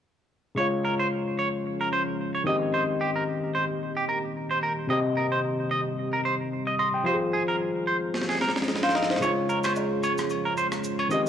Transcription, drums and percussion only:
8.14 snare medium
8.22 snare medium
8.29 snare medium
8.35 snare medium
8.41 snare medium
8.49 snare medium
8.56 snare medium
8.62 snare medium
8.68 snare medium
8.76 snare medium
8.83 snare medium
8.89 snare medium
8.95 snare medium
9.03 snare medium
9.10 snare loud
9.16 snare medium
9.22 high agogo medium
9.22 shaker medium
9.49 shaker soft
9.64 cross-stick loud
9.64 high agogo medium
9.64 shaker medium
9.76 low woodblock medium
9.76 shaker medium
10.03 high agogo medium
10.03 shaker medium
10.18 cross-stick medium
10.18 shaker medium
10.30 high agogo medium
10.30 shaker medium
10.57 shaker medium
10.72 cross-stick medium
10.72 shaker medium
10.84 shaker medium
10.99 high agogo medium
11.11 shaker soft

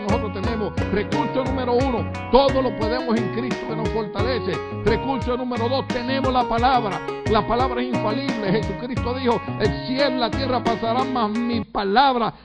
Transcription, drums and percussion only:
0.09 kick loud
0.09 closed hi-hat medium
0.44 kick medium
0.44 closed hi-hat medium
0.78 kick medium
0.78 snare soft
0.78 closed hi-hat medium
1.12 snare loud
1.12 closed hi-hat medium
1.46 kick medium
1.46 closed hi-hat medium
1.80 kick loud
1.80 closed hi-hat medium
2.15 closed hi-hat medium
2.48 kick medium
2.48 closed hi-hat medium
2.82 kick medium
2.82 closed hi-hat medium
3.17 closed hi-hat medium
3.51 snare loud
3.51 closed hi-hat medium
3.85 kick medium
3.85 snare soft
3.85 closed hi-hat medium
4.19 kick medium
4.19 closed hi-hat medium
4.54 closed hi-hat soft
4.87 kick loud
4.87 closed hi-hat medium
5.21 kick medium
5.21 closed hi-hat medium
5.57 snare soft
5.57 closed hi-hat medium
5.90 snare loud
5.90 closed hi-hat medium
6.24 kick medium
6.24 closed hi-hat medium
6.58 kick loud
6.58 closed hi-hat medium
6.93 closed hi-hat medium
7.26 kick loud
7.26 closed hi-hat medium
7.60 kick medium
7.60 closed hi-hat medium
7.95 closed hi-hat medium
8.29 snare loud
8.29 closed hi-hat medium
8.63 kick medium
8.63 snare soft
8.63 closed hi-hat medium
8.97 kick loud
8.97 closed hi-hat medium
9.32 closed hi-hat medium
9.65 kick loud
9.65 closed hi-hat medium
9.99 closed hi-hat medium
10.33 kick medium
10.33 snare soft
10.33 closed hi-hat medium
10.67 snare loud
10.67 closed hi-hat medium
11.01 snare soft
11.01 closed hi-hat medium
11.35 closed hi-hat medium

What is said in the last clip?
nosotros tenemos. Recurso número uno, todo lo podemos en Cristo que nos fortalece. Recurso número dos, tenemos la palabra. La palabra es infalible. Jesucristo dijo, el cielo y la tierra pasarán, mas mi palabra